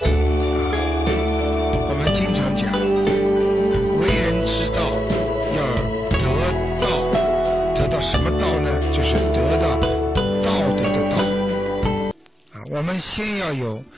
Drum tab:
RD |xxxxxx|xxxxxx|xxxxxx|xxxxxx|
SD |---o--|---o--|---oo-|---o--|
BD |o----o|o----o|o----o|o----o|

RD |xxxxxx|xxxxxx|
SD |---oo-|---o--|
BD |o----o|o----o|